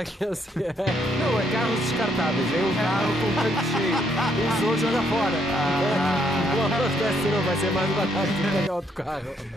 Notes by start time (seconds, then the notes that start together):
0.87 B1 F#2 B2
1.40 B1 F#2 B2
1.66 B1 F#2 B2
1.93 B1 F#2 B2
2.46 B1 F#2 B2
2.73 B1 F#2 B2
3.00 D#2 A#2 D#3
3.54 D#2 A#2 D#3
3.80 D#2 A#2 D#3
4.06 D#2 A#2 D#3
4.59 D#2 A#2 D#3
4.86 D#2 A#2 D#3
5.11 F#2 C#3 F#3
5.64 F#2 C#3 F#3
5.92 F#2 C#3 F#3
6.17 F#2 C#3 F#3
6.70 F#2 C#3 F#3
6.97 F#2 C#3 F#3
7.24 G2 D3 G3
7.77 G2 D3 G3
8.02 G2 D3 G3
8.29 G2 D3 G3